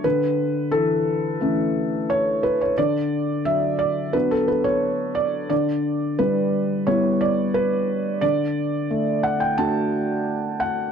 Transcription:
X:1
M:4/4
L:1/16
Q:1/4=88
K:D
V:1 name="Felt piano"
B4 A8 c2 B c | d4 e2 d2 B A B c3 d2 | d4 B4 c2 d2 B4 | d6 f g a6 f2 |]
V:2 name="Felt piano" clef=bass
D,4 E,4 [E,A,C]8 | D,4 F,4 [F,B,D]8 | D,4 G,4 [G,B,E]8 | D,4 A,4 [A,DF]8 |]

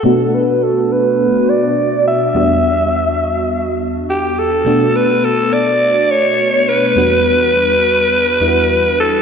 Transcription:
X:1
M:4/4
L:1/8
Q:"Swing 16ths" 1/4=104
K:Bm
V:1 name="Alto saxophone"
A B A B2 d2 e- | e4- e z G A- | A B A d2 c2 B- | B6- B A |]
V:2 name="FM electric piano"
[B,,A,B,DF]8 | [E,,G,B,DF]8 | [B,,A,B,DF]8 | [E,,G,B,DF]4- [E,,G,B,DF] [E,,G,B,DEF]3 |]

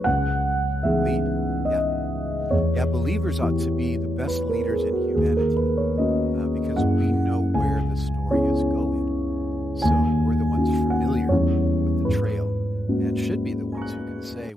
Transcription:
X:1
M:3/4
L:1/16
Q:1/4=75
K:C#dor
V:1 name="Grand piano"
f4 e4 d4 | c8 B A G F | G A B c d4 f4 | g4 c6 z2 |
g6 f2 c4 | B8 [gac'f']4 |]
V:2 name="Grand piano"
C,,4 [E,B,DG]8 | E,,4 [E,B,E=G]8 | D,,4 [A,CF]4 [F,,A,CEG]4 | C,,4 [B,CEG]8 |
D,,4 [A,CDF]4 [E,,=G,B,CE]4 | G,,4 [G,A,CF]8 |]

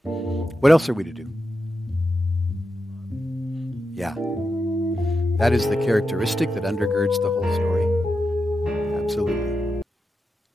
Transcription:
X:1
M:4/4
L:1/8
Q:"Swing" 1/4=98
K:Fmix
V:1 name="Tonewheel organ"
[B,DFA] z6 z | z4 z [B,D=EG] E2 | F _A2 =A3 =B2 | B2 _A4 F2 |]
V:2 name="Hollow-body jazz guitar" clef=bass
z8 | z8 | z2 [E,A,C]2 [E,A,C] z3 | [F,_A,D] z3 [F,A,D] z [F,A,D]2 |]
V:3 name="Tonewheel organ" clef=bass
(3G,, F,, D,, B,,2 A,,2 F,,2 | G,,2 C,2 B,,2 G,,2 | F,,2 C,2 A,, A,, G,,2 | F,,2 E,,2 D,,2 B,,,2 |]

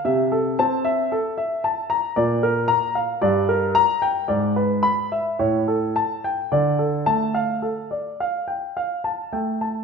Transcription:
X:1
M:3/4
L:1/16
Q:1/4=55
K:Dm
V:1 name="Grand piano"
e A a e A e a b d B b f | d B b g d =B =b e ^c A a g | d A a f A d f g f a g a |]
V:2 name="Grand piano" clef=bass
C,2 C2 z4 B,,2 z2 | G,,2 z2 ^G,,2 z2 A,,2 z2 | D,2 A,2 z6 A,2 |]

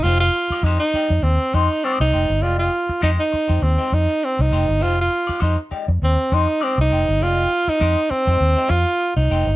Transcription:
X:1
M:4/4
L:1/16
Q:"Swing 16ths" 1/4=100
K:Fdor
V:1 name="Clean electric guitar"
[A,EGc] z2 [A,EGd] [A,EGc] z [A,EGd] z3 [A,EGc] z [A,EGd] z [A,EGc] z | [A,EGd]2 z2 [A,EGc] z2 [A,EGc] z [A,EGc] z4 [A,EGc] z | [A,EGc] z2 [A,EGd] [A,EGc] z [A,EGd] z3 [A,EGc] z [A,EGd] z [A,EGc] z | [A,EGd]2 z2 [A,EGc] z2 [A,EGc] z [A,EGc] z4 [A,EGc] z |]
V:2 name="Tenor saxophone"
F F3 E E3 C2 E2 C E3 | F F3 E E3 C2 E2 C E3 | F F3 E z3 C2 E2 C E3 | F3 E3 C4 F3 E3 |]
V:3 name="Fingered electric bass" clef=bass
F,,,2 z2 F,, z2 F,, E,, z F,, z2 C,, F,,, G,,, | F,,,2 z2 F,, z2 F,, E,, z F,, z2 C,, F,,, G,,, | F,,,2 z2 F,, z2 F,, E,, z F,, z2 C,, F,,, G,,, | F,,,2 z2 F,, z2 F,, E,, z F,, z2 C,, F,,, G,,, |]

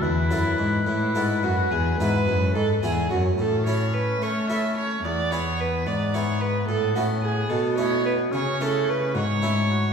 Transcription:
X:1
M:12/8
L:1/8
Q:3/8=72
K:A
V:1 name="Violin"
E3 E2 F G B2 A G F | A c B c e c d c B d c B | A F G A c B c A B c3 |]
V:2 name="Oboe"
B8- B3 z | C6 B,3 B,3- | B,6 C3 F E F |]
V:3 name="Harpsichord"
z [B,EA]3 [B,EA]2 z [B,EG]3 [B,EG]2 | z [CEA]3 [CEA]2 z [B,EG]3 [B,EG]2 | z [A,CE]3 [A,CE]2 z [A,CE]3 [A,CE]2 |]
V:4 name="Harpsichord" clef=bass
E,, F,, G,, A,, G,, F,, E,, G,, F,, G,, E,, F,, | A,,3 A,3 E,,3 G,,3 | A,,3 B,,3 C,3 G,,3 |]
V:5 name="Cello" clef=bass
E,, F,, G,, A,, G,, F,, E,, G,, F,, G,, E,, F,, | A,,3 A,3 E,,3 G,,3 | A,,3 B,,3 C,3 G,,3 |]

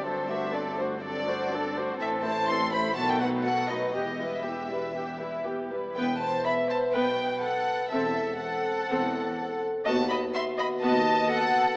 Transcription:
X:1
M:4/4
L:1/16
Q:1/4=123
K:Dmix
V:1 name="Violin section"
c2 e2 d2 c2 d6 z2 | [K:Em] e2 a2 c'2 b2 a g f2 f2 ^d2 | ^d4 e8 z4 | g2 a2 b2 a2 g4 f4 |
e4 f8- f2 z2 | a2 b2 c'2 b2 a4 f4 |]
V:2 name="Violin section"
[DA]2 [Fc]2 [DA]2 [Fc]2 [DA]2 [Fc]2 [DA]2 [Fc]2 | [K:Em] [CA]2 [Ec]2 [CA]2 [Ec]2 [FA]2 [^DB]2 [FA]2 [DB]2 | G2 [EB]2 G2 [EB]2 G2 [EB]2 G2 [EB]2 | B2 c2 e2 c2 B4 A4 |
A4 A8- A2 z2 | ^d2 d2 e2 d2 d4 A4 |]
V:3 name="French horn section"
z16 | [K:Em] z16 | z16 | [B,B]16 |
[CA]16 | [B,F]16 |]
V:4 name="Viola section"
[F,C]2 [A,D]2 [F,C]2 [A,D]2 [F,C]2 [A,D]2 [F,C]2 [A,D]2 | [K:Em] [E,C]2 A,2 [E,C]2 A,2 [^D,B,]2 [F,A,]2 [D,B,]2 [F,A,]2 | [E,B,]2 G,2 [E,B,]2 G,2 [E,B,]2 G,2 [E,B,]2 G,2 | [B,B]2 z6 [B,B]2 z6 |
[CA]2 z6 [CA]2 z6 | [B,F]2 z6 [B,F]2 z6 |]
V:5 name="Cello section" clef=bass
G,,16 | [K:Em] A,,8 B,,8 | E,,12- E,,2 z2 | E,,4 z4 B,,4 z4 |
E,,4 z4 E,,4 z4 | ^D,,4 z4 D,,4 z4 |]
V:6 name="Double bass section" clef=bass
G,,,16 | [K:Em] A,,,8 B,,,8 | E,,,12- E,,,2 z2 | E,,,4 z4 B,,,4 z4 |
E,,,4 z4 E,,,4 z4 | ^D,,4 z4 D,,4 z4 |]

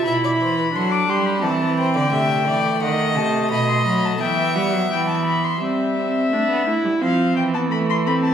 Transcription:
X:1
M:4/4
L:1/16
Q:1/4=86
K:Ephr
V:1 name="Violin"
b4 c' d' c' b a2 g6 | ^f2 a2 b c' b a g2 f2 g a b c' | [K:C] e8 f2 g a b c' b a |]
V:2 name="Violin"
e d c B A2 G2 A B c d e2 d2 | ^d4 d4 e8 | [K:C] z16 |]
V:3 name="Viola"
E4 D4 C4 A,4- | A,8 B,8 | [K:C] C2 C2 D2 E2 C3 B, A,2 C2 |]
V:4 name="Cello" clef=bass
B,,2 E,2 ^F,2 G,2 E,3 D, C,2 E,2 | ^D,2 C,2 B,,2 ^F,2 E,2 G, F, E,4 | [K:C] G,4 A, B, A, G, F,2 E,6 |]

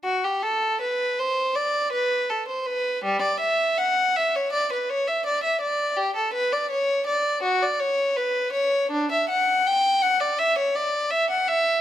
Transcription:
X:1
M:4/4
L:1/16
Q:1/4=82
K:D
V:1 name="Violin"
F G A2 B2 =c2 d2 B2 A c B2 | G, d e2 f2 e c d B c e d e d2 | G A B d c2 d2 F d c2 B2 c2 | D e f2 g2 f d e c d2 e f e2 |]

